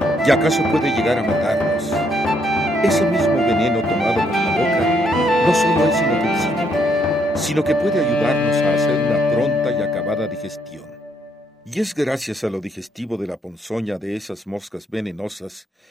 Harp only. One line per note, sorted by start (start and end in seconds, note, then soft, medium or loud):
0.00 0.24 D3 medium
0.00 0.24 F3 medium
0.00 0.94 A3 medium
0.00 0.55 B3 medium
0.00 1.28 D4 medium
0.18 1.03 E4 medium
0.50 0.80 G4 medium
0.80 2.07 G4 medium
0.97 1.92 F4 medium
1.28 1.43 D4 medium
1.43 2.87 D4 medium
1.93 2.64 F4 medium
2.08 2.39 G4 medium
2.24 4.14 A4 medium
2.40 3.98 G4 medium
2.64 2.78 F4 medium
2.72 3.11 E4 medium
2.88 3.19 D4 medium
3.12 3.42 E4 medium
3.20 5.76 D4 medium
3.36 3.84 F4 medium
3.84 4.55 F4 medium
3.98 4.30 G4 medium
4.15 5.03 A4 medium
4.30 6.24 G4 medium
4.56 4.70 F4 medium
4.64 4.85 E4 medium
4.79 5.98 F4 loud
5.03 5.27 A4 medium
5.11 7.16 B4 loud
5.28 7.47 A4 loud
5.76 6.70 D4 medium
5.92 6.12 E4 medium
6.06 6.54 F4 medium
6.24 6.50 G4 medium
6.50 8.86 G4 medium
6.55 9.07 F4 medium
6.70 7.64 D4 medium
7.64 11.02 D4 medium